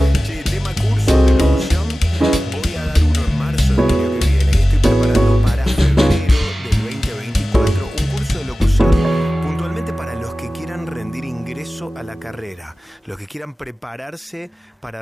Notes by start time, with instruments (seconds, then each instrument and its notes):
Already playing: upright bass C#2
0.14 upright bass G#1, kick, ride
0.33 muted upright bass stroke
0.46 upright bass F#1, kick, hi-hat pedal, ride
0.65 ride
0.76 upright bass G#1, kick, ride
1.08 upright bass C2, grand piano C4 F#4 G#4 A4 D#5, kick, hi-hat pedal, ride
1.28 ride
1.39 upright bass C#2, grand piano C#4 E4 G#4 B4 D#5, kick, ride
1.59 muted upright bass stroke, snare
1.70 upright bass D#2, kick, hi-hat pedal, ride
1.90 ride
2.01 upright bass E2, kick, ride
2.12 snare
2.20 grand piano C#4 E4 G#4 B4 D#5, snare
2.33 upright bass F#2, kick, hi-hat pedal, ride
2.52 ride
2.63 upright bass F2, kick, ride
2.75 upright bass D#2
2.86 upright bass C2
2.95 upright bass D#2, kick, hi-hat pedal, ride
3.15 ride
3.27 upright bass D2, kick
3.58 upright bass C2, kick, hi-hat pedal, ride
3.78 grand piano B3 E4 F#4 G#4 C#5
3.89 upright bass E2, kick, ride
4.21 upright bass C#2, kick, hi-hat pedal, ride
4.40 ride
4.52 upright bass F#1, kick, ride
4.83 upright bass A1, grand piano B3 E4 F#4 G#4 C#5, kick, hi-hat pedal, ride
5.03 ride
5.15 upright bass G#1, grand piano B3 E4 F#4 G#4 C#5, kick, ride
5.46 upright bass B1, hi-hat pedal
5.66 snare
5.78 upright bass C#2, snare
5.97 grand piano B3 D#4 F4 G#4 C#5, snare
6.09 upright bass F2, snare, hi-hat pedal
6.29 kick, crash
6.41 upright bass F#2, kick
6.72 upright bass A2, kick, hi-hat pedal, ride
6.91 ride
7.03 upright bass B2, kick, ride
7.35 upright bass G#2, kick, hi-hat pedal, ride
7.54 grand piano A3 E4 F#4 G#4 C#5, kick, ride
7.66 upright bass F#2, kick, ride
7.85 muted upright bass stroke
7.97 upright bass C#2, kick, hi-hat pedal, ride
8.17 ride
8.29 upright bass B1, kick, ride
8.48 muted upright bass stroke
8.60 upright bass F#1, hi-hat pedal, mid tom
8.79 grand piano E2 B3 E4 F#4 G#4 C#5, mid tom
8.86 grand piano E3
8.92 upright bass E2, grand piano F#4, kick, crash
8.98 grand piano G#4
9.05 grand piano C#5